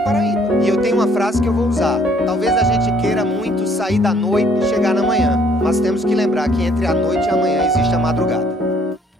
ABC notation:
X:1
M:3/4
L:1/8
Q:"Swing" 1/4=140
K:Ebm
V:1 name="Grand piano"
f e d c2 z | z2 e d e g- | g4- g z | z2 e d e g- |
g4- g z | z2 e f2 g- | g4- g z |]
V:2 name="Grand piano"
A,,2 [A,CG] z [A,CG] z | E,,2 [G,DE] z [G,DE] z | B,,,2 [G,DE] z [G,DE] z | A,,2 [A,CG] z [A,CG] z |
E,,2 [A,CG] z [A,CG] z | E,,2 [G,DE] z [G,DE] z | B,,,2 [G,DE] z [G,DE] z |]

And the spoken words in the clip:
Paraíba. E eu tenho uma frase que eu vou usar. Talvez a gente queira muito sair da noite e chegar na manhã, mas temos que lembrar que entre a noite e a manhã existe a madrugada.